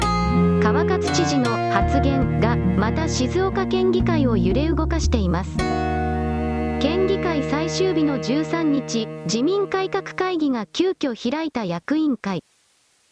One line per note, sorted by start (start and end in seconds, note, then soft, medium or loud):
0.00 0.32 A#1 medium
0.00 1.01 F3 medium
0.00 0.19 F4 medium
0.00 1.07 G#4 loud
0.00 0.19 A#4 soft
0.00 0.19 D5 medium
0.32 1.28 F2 loud
0.32 1.03 F3 medium
1.04 1.39 D3 medium
1.04 1.44 F#4 medium
1.04 1.65 A#4 soft
1.04 1.66 D5 medium
1.04 1.65 F5 soft
1.42 4.46 A#2 medium
1.42 4.48 F4 medium
1.81 2.07 D#2 medium
1.81 2.60 D#3 medium
2.22 3.50 D#2 medium
2.63 3.34 F#3 medium
2.63 3.34 D#4 soft
2.63 3.34 F4 soft
3.50 3.82 A#1 medium
3.50 4.48 A#3 medium
4.00 4.47 A#1 medium
4.50 5.00 C#2 medium
4.50 5.36 D#4 soft
4.50 5.36 F4 soft
4.50 5.36 F#4 soft
5.03 5.53 D#2 medium
5.46 9.96 D#3 soft
5.55 10.08 D#2 medium
5.55 10.08 D#3 medium
5.55 10.04 A#3 soft
5.59 10.12 D#4 soft
5.59 10.09 F#4 medium
5.70 10.20 F5 medium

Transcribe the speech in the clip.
川勝知事の発言が、また静岡県議会を揺れ動かしています。県議会最終日の13日、自民改革会議が急遽開いた役員会。